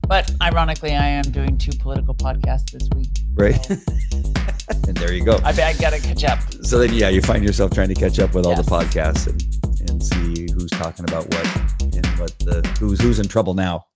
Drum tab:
HH |--x---xx--x---x-|--x---xx-xx---x-|--x---xx--x---x-|--x---xx-xx---x-|
SH |----------------|----------------|xx-xxx-xxx-xxx-x|xx-xxx-xxx-xxx-x|
SD |----------------|----------------|----o----o--o---|----o----o--o---|
BD |o---o---o---o---|o---o---o---o---|o---o---o---o---|o---o---o---o---|

HH |--x---xx--x---x-|--x---xx-xx---x-|--x---xx--x---x-|
SH |xx-xxx-xxx-xxx-x|xx-xxx-xxx-xxx-x|xx-xxx-xxx-xxx-x|
SD |----o----o--o---|----o----o--o-oo|----o----o--o---|
BD |o---o---o---o---|o---o-----------|o---o---o---o---|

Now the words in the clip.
But ironically, I am doing two political podcasts this week. right. so and there you go. I, I gotta catch up. so then yeah, you find yourself trying to catch up with all the podcasts and and see who's talking about what and what the who's who's in trouble now.